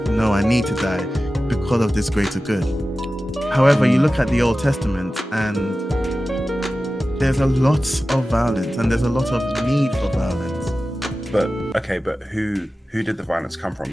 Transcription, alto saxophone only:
X:1
M:4/4
L:1/16
Q:"Swing 16ths" 1/4=82
K:Gblyd
V:1 name="Alto saxophone"
B2 d B3 A8 z2 | z2 e4 d2 _c4 z2 B2 | B2 d B3 A8 z2 | z2 e4 ^c2 =B4 z2 =A2 |]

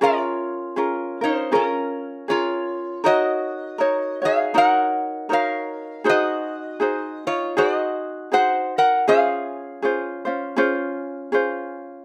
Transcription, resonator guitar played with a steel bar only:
X:1
M:4/4
L:1/8
Q:"Swing" 1/4=80
K:Db
V:1 name="Resonator guitar played with a steel bar"
[Fd]3 [Ec] [DB]2 [Fd]2 | [Ge]3 [Af] [Bg]2 [Bf]2 | [Ge]3 [Fd] [Ge]2 [cg] [Bg] | [Af]6 z2 |]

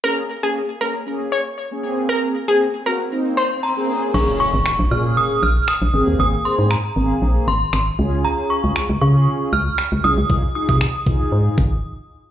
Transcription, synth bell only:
X:1
M:4/4
L:1/16
Q:1/4=117
K:Bbm
V:1 name="Synth bell"
z16 | z8 z2 c'2 b4 | d'2 d'4 f'2 e'2 f'2 e'4 | e'2 c'2 b6 c'4 z2 |
b2 d'4 d'4 f'4 e'2- | e'2 e' e'8 z4 z |]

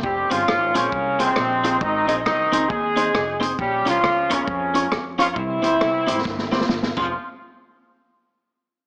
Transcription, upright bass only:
X:1
M:4/4
L:1/8
Q:"Swing" 1/4=135
K:Fm
V:1 name="Upright bass" clef=bass
F,,, G,,, A,,, B,,, C,,2 B,,,2 | A,,, B,,, C,, D,, E,,2 F,,,2 | B,,, C,, D,, =E,, F,,2 F,,2 | C,, D,, C,, A,,, G,,,2 G,,, F,,, |
z8 |]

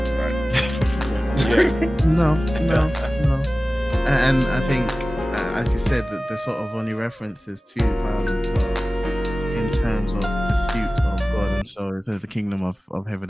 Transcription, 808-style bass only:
X:1
M:4/4
L:1/16
Q:"Swing 16ths" 1/4=62
K:Ebdor
V:1 name="808-style bass" clef=bass
B,,,2 C,, B,,,4- B,,, B,,,3 B,,,2 B,,,3 | E,,,4- E,,, B,,, E,,, E,,, z8 | E,,,3 G,,,4- G,,, E,,,3 E,,,2 B,,,3 |]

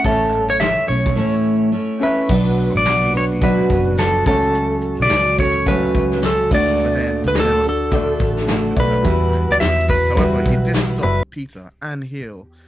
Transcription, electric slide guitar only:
X:1
M:4/4
L:1/16
Q:"Swing 16ths" 1/4=107
K:D
V:1 name="Electric slide guitar"
A3 c e2 c6 z2 B2- | B3 d3 c2 B4 A2 A2- | A3 d3 c2 B4 A2 d2- | d3 B A2 A8 B2- |
B3 d e2 B8 B2 |]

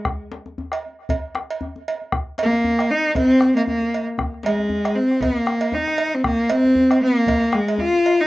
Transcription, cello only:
X:1
M:4/4
L:1/16
Q:"Swing 16ths" 1/4=116
K:Bbdor
V:1 name="Cello"
z16 | z2 B,4 E2 C3 B, B,3 z | z2 A,4 C2 B,4 E3 C | B,2 C4 B,4 A,2 F3 E |]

